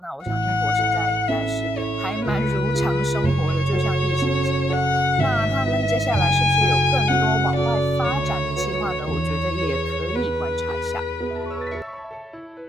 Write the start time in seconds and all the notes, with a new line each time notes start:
0.26 A1 F#5
0.78 E4 A4
1.28 C#4 E4 A4 E5
1.77 E4 A4 C#5
2.26 C#2 B4
2.75 F4 G#4
3.23 F#1 C#5
3.73 F#4 A4
4.22 C#4 F#4 A4
4.69 F#4 A4 F#5
5.18 G#1 E5
5.66 E4 B4
6.14 F#1 G#5
6.61 F#4 A4
7.08 C#4 F#4 A4 F#5
7.56 F#4 A4 D5
8.04 D2 C#5
8.56 F#4 B4
9.05 E2 C#5
9.61 G#4 B4
10.15 B3 G#4 B4
10.69 G#4 B4
11.20 B3 G#4 B4
11.73 G#4 B4